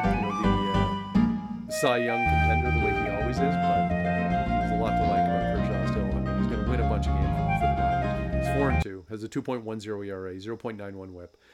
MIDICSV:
0, 0, Header, 1, 6, 480
1, 0, Start_track
1, 0, Key_signature, -3, "major"
1, 0, Tempo, 551471
1, 37, Time_signature, 4, 2, 24, 8
1, 7680, End_track
2, 0, Start_track
2, 0, Title_t, "Flute"
2, 0, Program_c, 0, 73
2, 40, Note_on_c, 0, 77, 79
2, 117, Note_on_c, 0, 80, 80
2, 130, Note_off_c, 0, 77, 0
2, 200, Note_on_c, 0, 83, 90
2, 213, Note_off_c, 0, 80, 0
2, 262, Note_on_c, 0, 86, 104
2, 275, Note_off_c, 0, 83, 0
2, 378, Note_on_c, 0, 83, 91
2, 391, Note_off_c, 0, 86, 0
2, 988, Note_off_c, 0, 83, 0
2, 1473, Note_on_c, 0, 75, 101
2, 1815, Note_on_c, 0, 79, 105
2, 1828, Note_off_c, 0, 75, 0
2, 2289, Note_off_c, 0, 79, 0
2, 2294, Note_on_c, 0, 79, 93
2, 2665, Note_on_c, 0, 75, 77
2, 2678, Note_off_c, 0, 79, 0
2, 2912, Note_off_c, 0, 75, 0
2, 2916, Note_on_c, 0, 77, 83
2, 3394, Note_on_c, 0, 75, 76
2, 3407, Note_off_c, 0, 77, 0
2, 3736, Note_off_c, 0, 75, 0
2, 3741, Note_on_c, 0, 77, 86
2, 4197, Note_off_c, 0, 77, 0
2, 4221, Note_on_c, 0, 77, 77
2, 4593, Note_on_c, 0, 74, 74
2, 4606, Note_off_c, 0, 77, 0
2, 4837, Note_off_c, 0, 74, 0
2, 4844, Note_on_c, 0, 75, 67
2, 5527, Note_off_c, 0, 75, 0
2, 6501, Note_on_c, 0, 79, 92
2, 6606, Note_off_c, 0, 79, 0
2, 6612, Note_on_c, 0, 77, 82
2, 6735, Note_off_c, 0, 77, 0
2, 6743, Note_on_c, 0, 77, 82
2, 6980, Note_on_c, 0, 75, 80
2, 6993, Note_off_c, 0, 77, 0
2, 7228, Note_off_c, 0, 75, 0
2, 7232, Note_on_c, 0, 75, 83
2, 7572, Note_on_c, 0, 79, 79
2, 7586, Note_off_c, 0, 75, 0
2, 7680, Note_off_c, 0, 79, 0
2, 7680, End_track
3, 0, Start_track
3, 0, Title_t, "Cavaquinho"
3, 0, Program_c, 1, 24
3, 29, Note_on_c, 1, 67, 100
3, 33, Note_on_c, 1, 71, 90
3, 37, Note_on_c, 1, 74, 81
3, 111, Note_off_c, 1, 67, 0
3, 111, Note_off_c, 1, 71, 0
3, 111, Note_off_c, 1, 74, 0
3, 378, Note_on_c, 1, 74, 89
3, 383, Note_on_c, 1, 71, 87
3, 386, Note_on_c, 1, 67, 84
3, 464, Note_off_c, 1, 67, 0
3, 464, Note_off_c, 1, 71, 0
3, 465, Note_off_c, 1, 74, 0
3, 645, Note_on_c, 1, 74, 103
3, 646, Note_on_c, 1, 71, 93
3, 651, Note_on_c, 1, 67, 92
3, 719, Note_off_c, 1, 71, 0
3, 720, Note_off_c, 1, 67, 0
3, 720, Note_off_c, 1, 74, 0
3, 997, Note_on_c, 1, 68, 99
3, 1003, Note_on_c, 1, 70, 89
3, 1006, Note_on_c, 1, 74, 92
3, 1075, Note_off_c, 1, 68, 0
3, 1076, Note_off_c, 1, 74, 0
3, 1077, Note_off_c, 1, 70, 0
3, 1962, Note_on_c, 1, 67, 41
3, 1969, Note_on_c, 1, 70, 48
3, 1978, Note_on_c, 1, 75, 47
3, 1980, Note_on_c, 1, 79, 43
3, 2071, Note_off_c, 1, 67, 0
3, 2074, Note_off_c, 1, 70, 0
3, 2076, Note_off_c, 1, 79, 0
3, 2079, Note_off_c, 1, 75, 0
3, 2087, Note_on_c, 1, 79, 68
3, 2098, Note_on_c, 1, 75, 57
3, 2105, Note_on_c, 1, 70, 49
3, 2189, Note_off_c, 1, 70, 0
3, 2191, Note_off_c, 1, 75, 0
3, 2193, Note_off_c, 1, 79, 0
3, 2301, Note_on_c, 1, 79, 57
3, 2312, Note_on_c, 1, 75, 59
3, 2321, Note_on_c, 1, 70, 53
3, 2421, Note_off_c, 1, 79, 0
3, 2426, Note_off_c, 1, 75, 0
3, 2431, Note_off_c, 1, 70, 0
3, 2443, Note_on_c, 1, 67, 40
3, 2449, Note_on_c, 1, 70, 41
3, 2454, Note_on_c, 1, 75, 44
3, 2459, Note_on_c, 1, 79, 44
3, 2551, Note_off_c, 1, 67, 0
3, 2555, Note_off_c, 1, 70, 0
3, 2557, Note_off_c, 1, 75, 0
3, 2557, Note_off_c, 1, 79, 0
3, 2567, Note_on_c, 1, 79, 66
3, 2575, Note_on_c, 1, 75, 61
3, 2583, Note_on_c, 1, 70, 53
3, 2775, Note_off_c, 1, 79, 0
3, 2786, Note_off_c, 1, 75, 0
3, 2786, Note_on_c, 1, 79, 57
3, 2795, Note_off_c, 1, 70, 0
3, 2797, Note_on_c, 1, 75, 56
3, 2805, Note_on_c, 1, 70, 49
3, 2903, Note_off_c, 1, 79, 0
3, 2909, Note_off_c, 1, 75, 0
3, 2913, Note_off_c, 1, 70, 0
3, 2924, Note_on_c, 1, 63, 43
3, 2933, Note_on_c, 1, 69, 44
3, 2934, Note_on_c, 1, 72, 49
3, 2942, Note_on_c, 1, 77, 47
3, 3032, Note_off_c, 1, 63, 0
3, 3037, Note_off_c, 1, 69, 0
3, 3037, Note_off_c, 1, 72, 0
3, 3039, Note_off_c, 1, 77, 0
3, 3049, Note_on_c, 1, 77, 58
3, 3061, Note_on_c, 1, 72, 55
3, 3073, Note_on_c, 1, 69, 47
3, 3146, Note_off_c, 1, 69, 0
3, 3151, Note_on_c, 1, 63, 62
3, 3153, Note_off_c, 1, 72, 0
3, 3155, Note_off_c, 1, 77, 0
3, 3157, Note_on_c, 1, 69, 65
3, 3163, Note_on_c, 1, 72, 72
3, 3170, Note_on_c, 1, 77, 73
3, 3253, Note_off_c, 1, 63, 0
3, 3255, Note_off_c, 1, 69, 0
3, 3261, Note_off_c, 1, 72, 0
3, 3264, Note_off_c, 1, 77, 0
3, 3521, Note_on_c, 1, 77, 66
3, 3532, Note_on_c, 1, 72, 59
3, 3538, Note_on_c, 1, 69, 51
3, 3626, Note_off_c, 1, 69, 0
3, 3631, Note_off_c, 1, 77, 0
3, 3632, Note_on_c, 1, 63, 42
3, 3634, Note_off_c, 1, 72, 0
3, 3636, Note_on_c, 1, 69, 46
3, 3644, Note_on_c, 1, 72, 45
3, 3650, Note_on_c, 1, 77, 53
3, 3733, Note_off_c, 1, 77, 0
3, 3743, Note_on_c, 1, 77, 63
3, 3744, Note_off_c, 1, 72, 0
3, 3747, Note_off_c, 1, 63, 0
3, 3749, Note_off_c, 1, 69, 0
3, 3754, Note_on_c, 1, 72, 63
3, 3762, Note_on_c, 1, 69, 51
3, 3862, Note_off_c, 1, 77, 0
3, 3868, Note_off_c, 1, 72, 0
3, 3871, Note_off_c, 1, 69, 0
3, 3882, Note_on_c, 1, 65, 48
3, 3888, Note_on_c, 1, 70, 45
3, 3895, Note_on_c, 1, 72, 48
3, 3902, Note_on_c, 1, 77, 53
3, 3992, Note_off_c, 1, 65, 0
3, 3995, Note_off_c, 1, 70, 0
3, 3998, Note_off_c, 1, 72, 0
3, 4002, Note_off_c, 1, 77, 0
3, 4011, Note_on_c, 1, 77, 56
3, 4022, Note_on_c, 1, 72, 53
3, 4032, Note_on_c, 1, 70, 47
3, 4114, Note_off_c, 1, 70, 0
3, 4116, Note_off_c, 1, 77, 0
3, 4117, Note_off_c, 1, 72, 0
3, 4226, Note_on_c, 1, 77, 63
3, 4238, Note_on_c, 1, 72, 55
3, 4247, Note_on_c, 1, 70, 52
3, 4344, Note_off_c, 1, 77, 0
3, 4350, Note_off_c, 1, 72, 0
3, 4354, Note_off_c, 1, 70, 0
3, 4360, Note_on_c, 1, 65, 43
3, 4370, Note_on_c, 1, 70, 43
3, 4375, Note_on_c, 1, 72, 45
3, 4380, Note_on_c, 1, 77, 46
3, 4471, Note_off_c, 1, 65, 0
3, 4476, Note_off_c, 1, 70, 0
3, 4478, Note_off_c, 1, 72, 0
3, 4481, Note_off_c, 1, 77, 0
3, 4492, Note_on_c, 1, 77, 63
3, 4502, Note_on_c, 1, 72, 58
3, 4510, Note_on_c, 1, 70, 55
3, 4696, Note_off_c, 1, 77, 0
3, 4706, Note_on_c, 1, 77, 56
3, 4707, Note_off_c, 1, 72, 0
3, 4715, Note_off_c, 1, 70, 0
3, 4717, Note_on_c, 1, 72, 53
3, 4726, Note_on_c, 1, 70, 51
3, 4824, Note_off_c, 1, 77, 0
3, 4829, Note_off_c, 1, 72, 0
3, 4834, Note_off_c, 1, 70, 0
3, 4845, Note_on_c, 1, 63, 46
3, 4854, Note_on_c, 1, 70, 44
3, 4858, Note_on_c, 1, 72, 49
3, 4868, Note_on_c, 1, 75, 50
3, 4953, Note_off_c, 1, 63, 0
3, 4958, Note_off_c, 1, 70, 0
3, 4960, Note_off_c, 1, 72, 0
3, 4961, Note_off_c, 1, 75, 0
3, 4972, Note_on_c, 1, 75, 58
3, 4985, Note_on_c, 1, 72, 52
3, 4994, Note_on_c, 1, 70, 47
3, 5075, Note_off_c, 1, 70, 0
3, 5075, Note_on_c, 1, 63, 67
3, 5077, Note_off_c, 1, 75, 0
3, 5081, Note_off_c, 1, 72, 0
3, 5086, Note_on_c, 1, 70, 62
3, 5091, Note_on_c, 1, 72, 74
3, 5096, Note_on_c, 1, 75, 70
3, 5181, Note_off_c, 1, 63, 0
3, 5184, Note_off_c, 1, 72, 0
3, 5185, Note_off_c, 1, 70, 0
3, 5189, Note_off_c, 1, 75, 0
3, 5445, Note_on_c, 1, 75, 64
3, 5456, Note_on_c, 1, 72, 55
3, 5461, Note_on_c, 1, 70, 58
3, 5552, Note_on_c, 1, 63, 47
3, 5553, Note_off_c, 1, 70, 0
3, 5553, Note_off_c, 1, 75, 0
3, 5558, Note_off_c, 1, 72, 0
3, 5564, Note_on_c, 1, 70, 47
3, 5567, Note_on_c, 1, 72, 51
3, 5574, Note_on_c, 1, 75, 46
3, 5656, Note_off_c, 1, 75, 0
3, 5666, Note_off_c, 1, 63, 0
3, 5667, Note_on_c, 1, 75, 65
3, 5668, Note_off_c, 1, 72, 0
3, 5672, Note_off_c, 1, 70, 0
3, 5678, Note_on_c, 1, 72, 59
3, 5686, Note_on_c, 1, 70, 54
3, 5784, Note_off_c, 1, 75, 0
3, 5789, Note_off_c, 1, 72, 0
3, 5793, Note_off_c, 1, 70, 0
3, 5804, Note_on_c, 1, 65, 44
3, 5811, Note_on_c, 1, 68, 46
3, 5819, Note_on_c, 1, 73, 46
3, 5824, Note_on_c, 1, 77, 50
3, 5912, Note_off_c, 1, 65, 0
3, 5916, Note_off_c, 1, 68, 0
3, 5920, Note_off_c, 1, 73, 0
3, 5922, Note_off_c, 1, 77, 0
3, 5932, Note_on_c, 1, 77, 63
3, 5941, Note_on_c, 1, 73, 61
3, 5949, Note_on_c, 1, 68, 51
3, 6034, Note_off_c, 1, 68, 0
3, 6034, Note_off_c, 1, 73, 0
3, 6036, Note_off_c, 1, 77, 0
3, 6147, Note_on_c, 1, 77, 62
3, 6160, Note_on_c, 1, 73, 60
3, 6168, Note_on_c, 1, 68, 52
3, 6263, Note_off_c, 1, 77, 0
3, 6270, Note_off_c, 1, 73, 0
3, 6274, Note_off_c, 1, 68, 0
3, 6287, Note_on_c, 1, 65, 40
3, 6292, Note_on_c, 1, 68, 46
3, 6297, Note_on_c, 1, 73, 45
3, 6304, Note_on_c, 1, 77, 43
3, 6393, Note_off_c, 1, 65, 0
3, 6396, Note_off_c, 1, 68, 0
3, 6397, Note_off_c, 1, 77, 0
3, 6398, Note_off_c, 1, 73, 0
3, 6408, Note_on_c, 1, 77, 64
3, 6419, Note_on_c, 1, 73, 59
3, 6427, Note_on_c, 1, 68, 59
3, 6610, Note_off_c, 1, 77, 0
3, 6621, Note_on_c, 1, 77, 60
3, 6622, Note_off_c, 1, 73, 0
3, 6632, Note_off_c, 1, 68, 0
3, 6633, Note_on_c, 1, 73, 57
3, 6642, Note_on_c, 1, 68, 50
3, 6740, Note_off_c, 1, 77, 0
3, 6746, Note_off_c, 1, 73, 0
3, 6751, Note_off_c, 1, 68, 0
3, 6756, Note_on_c, 1, 63, 49
3, 6764, Note_on_c, 1, 68, 46
3, 6771, Note_on_c, 1, 72, 51
3, 6777, Note_on_c, 1, 77, 56
3, 6867, Note_off_c, 1, 63, 0
3, 6869, Note_off_c, 1, 77, 0
3, 6871, Note_off_c, 1, 68, 0
3, 6875, Note_off_c, 1, 72, 0
3, 6880, Note_on_c, 1, 77, 63
3, 6892, Note_on_c, 1, 72, 54
3, 6902, Note_on_c, 1, 68, 45
3, 6978, Note_off_c, 1, 68, 0
3, 6981, Note_on_c, 1, 63, 67
3, 6987, Note_off_c, 1, 72, 0
3, 6989, Note_off_c, 1, 77, 0
3, 6989, Note_on_c, 1, 68, 66
3, 6997, Note_on_c, 1, 72, 72
3, 6999, Note_on_c, 1, 77, 77
3, 7084, Note_off_c, 1, 63, 0
3, 7088, Note_off_c, 1, 68, 0
3, 7091, Note_off_c, 1, 72, 0
3, 7098, Note_off_c, 1, 77, 0
3, 7358, Note_on_c, 1, 77, 63
3, 7367, Note_on_c, 1, 72, 64
3, 7376, Note_on_c, 1, 68, 57
3, 7461, Note_off_c, 1, 68, 0
3, 7463, Note_on_c, 1, 63, 49
3, 7468, Note_off_c, 1, 77, 0
3, 7469, Note_off_c, 1, 72, 0
3, 7471, Note_on_c, 1, 68, 47
3, 7479, Note_on_c, 1, 72, 48
3, 7486, Note_on_c, 1, 77, 55
3, 7577, Note_off_c, 1, 77, 0
3, 7580, Note_off_c, 1, 63, 0
3, 7584, Note_off_c, 1, 68, 0
3, 7588, Note_off_c, 1, 72, 0
3, 7588, Note_on_c, 1, 77, 59
3, 7597, Note_on_c, 1, 72, 52
3, 7605, Note_on_c, 1, 68, 49
3, 7680, Note_off_c, 1, 68, 0
3, 7680, Note_off_c, 1, 72, 0
3, 7680, Note_off_c, 1, 77, 0
3, 7680, End_track
4, 0, Start_track
4, 0, Title_t, "Nylon-string guitar"
4, 0, Program_c, 2, 24
4, 29, Note_on_c, 2, 55, 89
4, 29, Note_on_c, 2, 59, 94
4, 32, Note_on_c, 2, 53, 94
4, 109, Note_off_c, 2, 59, 0
4, 110, Note_off_c, 2, 55, 0
4, 111, Note_off_c, 2, 53, 0
4, 376, Note_on_c, 2, 53, 100
4, 378, Note_on_c, 2, 55, 94
4, 378, Note_on_c, 2, 59, 101
4, 462, Note_off_c, 2, 53, 0
4, 462, Note_off_c, 2, 55, 0
4, 462, Note_off_c, 2, 59, 0
4, 636, Note_on_c, 2, 53, 95
4, 643, Note_on_c, 2, 55, 95
4, 644, Note_on_c, 2, 59, 93
4, 715, Note_off_c, 2, 53, 0
4, 715, Note_off_c, 2, 59, 0
4, 717, Note_off_c, 2, 55, 0
4, 994, Note_on_c, 2, 53, 96
4, 996, Note_on_c, 2, 56, 106
4, 997, Note_on_c, 2, 58, 103
4, 1073, Note_off_c, 2, 53, 0
4, 1073, Note_off_c, 2, 56, 0
4, 1073, Note_off_c, 2, 58, 0
4, 1961, Note_on_c, 2, 51, 49
4, 2095, Note_on_c, 2, 58, 51
4, 2098, Note_on_c, 2, 63, 55
4, 2102, Note_on_c, 2, 67, 61
4, 2409, Note_off_c, 2, 58, 0
4, 2411, Note_off_c, 2, 63, 0
4, 2412, Note_off_c, 2, 67, 0
4, 2416, Note_off_c, 2, 51, 0
4, 2440, Note_on_c, 2, 46, 52
4, 2445, Note_on_c, 2, 58, 54
4, 2448, Note_on_c, 2, 63, 54
4, 2448, Note_on_c, 2, 67, 60
4, 2883, Note_off_c, 2, 58, 0
4, 2884, Note_off_c, 2, 63, 0
4, 2886, Note_off_c, 2, 67, 0
4, 2896, Note_off_c, 2, 46, 0
4, 2921, Note_on_c, 2, 41, 54
4, 2925, Note_on_c, 2, 51, 50
4, 2929, Note_on_c, 2, 60, 58
4, 2930, Note_on_c, 2, 57, 51
4, 3147, Note_off_c, 2, 51, 0
4, 3147, Note_off_c, 2, 57, 0
4, 3149, Note_off_c, 2, 60, 0
4, 3260, Note_on_c, 2, 51, 60
4, 3265, Note_on_c, 2, 57, 55
4, 3267, Note_on_c, 2, 60, 60
4, 3378, Note_off_c, 2, 41, 0
4, 3397, Note_on_c, 2, 48, 49
4, 3592, Note_off_c, 2, 51, 0
4, 3593, Note_off_c, 2, 57, 0
4, 3595, Note_off_c, 2, 60, 0
4, 3632, Note_on_c, 2, 51, 47
4, 3635, Note_on_c, 2, 57, 51
4, 3637, Note_on_c, 2, 60, 57
4, 3855, Note_off_c, 2, 48, 0
4, 3857, Note_off_c, 2, 51, 0
4, 3858, Note_off_c, 2, 57, 0
4, 3859, Note_off_c, 2, 60, 0
4, 3877, Note_on_c, 2, 46, 51
4, 3882, Note_on_c, 2, 53, 45
4, 3885, Note_on_c, 2, 58, 50
4, 3886, Note_on_c, 2, 60, 61
4, 3953, Note_off_c, 2, 53, 0
4, 3953, Note_off_c, 2, 58, 0
4, 3955, Note_off_c, 2, 60, 0
4, 4014, Note_on_c, 2, 53, 51
4, 4018, Note_on_c, 2, 58, 59
4, 4019, Note_on_c, 2, 60, 56
4, 4330, Note_off_c, 2, 53, 0
4, 4330, Note_off_c, 2, 58, 0
4, 4332, Note_off_c, 2, 60, 0
4, 4336, Note_off_c, 2, 46, 0
4, 4362, Note_on_c, 2, 41, 52
4, 4366, Note_on_c, 2, 53, 56
4, 4368, Note_on_c, 2, 58, 58
4, 4374, Note_on_c, 2, 60, 59
4, 4804, Note_off_c, 2, 53, 0
4, 4807, Note_off_c, 2, 58, 0
4, 4808, Note_off_c, 2, 60, 0
4, 4818, Note_off_c, 2, 41, 0
4, 4835, Note_on_c, 2, 48, 57
4, 4841, Note_on_c, 2, 55, 54
4, 4841, Note_on_c, 2, 58, 57
4, 4845, Note_on_c, 2, 63, 62
4, 5041, Note_off_c, 2, 55, 0
4, 5043, Note_off_c, 2, 58, 0
4, 5044, Note_off_c, 2, 63, 0
4, 5067, Note_on_c, 2, 55, 52
4, 5071, Note_on_c, 2, 58, 50
4, 5075, Note_on_c, 2, 63, 56
4, 5155, Note_off_c, 2, 55, 0
4, 5157, Note_off_c, 2, 58, 0
4, 5159, Note_off_c, 2, 63, 0
4, 5178, Note_on_c, 2, 55, 58
4, 5183, Note_on_c, 2, 58, 54
4, 5187, Note_on_c, 2, 63, 57
4, 5294, Note_off_c, 2, 48, 0
4, 5317, Note_on_c, 2, 43, 49
4, 5511, Note_off_c, 2, 55, 0
4, 5513, Note_off_c, 2, 58, 0
4, 5515, Note_off_c, 2, 63, 0
4, 5549, Note_on_c, 2, 55, 55
4, 5554, Note_on_c, 2, 58, 53
4, 5555, Note_on_c, 2, 63, 57
4, 5709, Note_off_c, 2, 55, 0
4, 5711, Note_off_c, 2, 58, 0
4, 5712, Note_off_c, 2, 63, 0
4, 5774, Note_off_c, 2, 43, 0
4, 5797, Note_on_c, 2, 49, 51
4, 5798, Note_on_c, 2, 53, 53
4, 5803, Note_on_c, 2, 56, 53
4, 5805, Note_on_c, 2, 61, 55
4, 5880, Note_off_c, 2, 53, 0
4, 5882, Note_off_c, 2, 56, 0
4, 5884, Note_off_c, 2, 61, 0
4, 5920, Note_on_c, 2, 53, 54
4, 5925, Note_on_c, 2, 61, 60
4, 5926, Note_on_c, 2, 56, 57
4, 6242, Note_off_c, 2, 53, 0
4, 6243, Note_off_c, 2, 56, 0
4, 6244, Note_off_c, 2, 61, 0
4, 6255, Note_off_c, 2, 49, 0
4, 6269, Note_on_c, 2, 44, 53
4, 6273, Note_on_c, 2, 53, 54
4, 6274, Note_on_c, 2, 56, 57
4, 6279, Note_on_c, 2, 61, 58
4, 6583, Note_off_c, 2, 53, 0
4, 6585, Note_off_c, 2, 56, 0
4, 6588, Note_off_c, 2, 61, 0
4, 6730, Note_off_c, 2, 44, 0
4, 6758, Note_on_c, 2, 48, 57
4, 6762, Note_on_c, 2, 53, 53
4, 6762, Note_on_c, 2, 56, 54
4, 6766, Note_on_c, 2, 63, 61
4, 6961, Note_off_c, 2, 53, 0
4, 6961, Note_off_c, 2, 56, 0
4, 6963, Note_off_c, 2, 63, 0
4, 6990, Note_on_c, 2, 53, 54
4, 6996, Note_on_c, 2, 56, 60
4, 6996, Note_on_c, 2, 63, 59
4, 7076, Note_off_c, 2, 53, 0
4, 7077, Note_off_c, 2, 56, 0
4, 7078, Note_off_c, 2, 63, 0
4, 7101, Note_on_c, 2, 53, 55
4, 7106, Note_on_c, 2, 56, 59
4, 7111, Note_on_c, 2, 63, 60
4, 7213, Note_off_c, 2, 48, 0
4, 7238, Note_on_c, 2, 48, 49
4, 7430, Note_off_c, 2, 53, 0
4, 7433, Note_off_c, 2, 56, 0
4, 7434, Note_off_c, 2, 63, 0
4, 7466, Note_on_c, 2, 53, 52
4, 7470, Note_on_c, 2, 56, 50
4, 7472, Note_on_c, 2, 63, 57
4, 7680, Note_off_c, 2, 48, 0
4, 7680, Note_off_c, 2, 53, 0
4, 7680, Note_off_c, 2, 56, 0
4, 7680, Note_off_c, 2, 63, 0
4, 7680, End_track
5, 0, Start_track
5, 0, Title_t, "Fingered electric bass"
5, 0, Program_c, 3, 33
5, 40, Note_on_c, 3, 31, 96
5, 128, Note_off_c, 3, 31, 0
5, 383, Note_on_c, 3, 31, 95
5, 479, Note_off_c, 3, 31, 0
5, 649, Note_on_c, 3, 31, 107
5, 733, Note_off_c, 3, 31, 0
5, 1002, Note_on_c, 3, 34, 98
5, 1090, Note_off_c, 3, 34, 0
5, 1965, Note_on_c, 3, 39, 82
5, 2269, Note_off_c, 3, 39, 0
5, 2313, Note_on_c, 3, 39, 76
5, 2449, Note_off_c, 3, 39, 0
5, 2449, Note_on_c, 3, 34, 83
5, 2751, Note_off_c, 3, 34, 0
5, 2790, Note_on_c, 3, 36, 78
5, 2896, Note_off_c, 3, 36, 0
5, 2930, Note_on_c, 3, 41, 85
5, 3232, Note_off_c, 3, 41, 0
5, 3269, Note_on_c, 3, 41, 71
5, 3376, Note_off_c, 3, 41, 0
5, 3403, Note_on_c, 3, 41, 87
5, 3746, Note_on_c, 3, 36, 84
5, 3759, Note_off_c, 3, 41, 0
5, 3854, Note_off_c, 3, 36, 0
5, 3884, Note_on_c, 3, 34, 79
5, 4189, Note_off_c, 3, 34, 0
5, 4229, Note_on_c, 3, 34, 72
5, 4363, Note_on_c, 3, 41, 85
5, 4376, Note_off_c, 3, 34, 0
5, 4668, Note_off_c, 3, 41, 0
5, 4706, Note_on_c, 3, 34, 72
5, 4814, Note_off_c, 3, 34, 0
5, 4835, Note_on_c, 3, 36, 87
5, 5143, Note_off_c, 3, 36, 0
5, 5183, Note_on_c, 3, 36, 71
5, 5292, Note_off_c, 3, 36, 0
5, 5323, Note_on_c, 3, 36, 88
5, 5664, Note_off_c, 3, 36, 0
5, 5664, Note_on_c, 3, 34, 82
5, 5773, Note_off_c, 3, 34, 0
5, 5800, Note_on_c, 3, 37, 85
5, 6105, Note_off_c, 3, 37, 0
5, 6146, Note_on_c, 3, 37, 81
5, 6283, Note_on_c, 3, 32, 90
5, 6296, Note_off_c, 3, 37, 0
5, 6587, Note_off_c, 3, 32, 0
5, 6624, Note_on_c, 3, 37, 73
5, 6732, Note_off_c, 3, 37, 0
5, 6766, Note_on_c, 3, 36, 81
5, 7068, Note_off_c, 3, 36, 0
5, 7107, Note_on_c, 3, 36, 70
5, 7213, Note_off_c, 3, 36, 0
5, 7247, Note_on_c, 3, 36, 90
5, 7582, Note_off_c, 3, 36, 0
5, 7582, Note_on_c, 3, 39, 84
5, 7680, Note_off_c, 3, 39, 0
5, 7680, End_track
6, 0, Start_track
6, 0, Title_t, "Muted cavaquinho strokes"
6, 2197, Note_on_c, 9, 29, 30
6, 2284, Note_off_c, 9, 29, 0
6, 3264, Note_on_c, 9, 29, 37
6, 3351, Note_off_c, 9, 29, 0
6, 4118, Note_on_c, 9, 29, 33
6, 4205, Note_off_c, 9, 29, 0
6, 5191, Note_on_c, 9, 29, 36
6, 5278, Note_off_c, 9, 29, 0
6, 6040, Note_on_c, 9, 29, 32
6, 6127, Note_off_c, 9, 29, 0
6, 7095, Note_on_c, 9, 29, 37
6, 7182, Note_off_c, 9, 29, 0
6, 7680, End_track
0, 0, End_of_file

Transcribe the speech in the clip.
you know, the uh, Cy Young contender the way he always is, but uh, there's a lot to like about Kershaw still. I mean, he's going to win a bunch of games for the Dodgers. He's four and two, has a 2.10 ERA, 0.91 WHIP,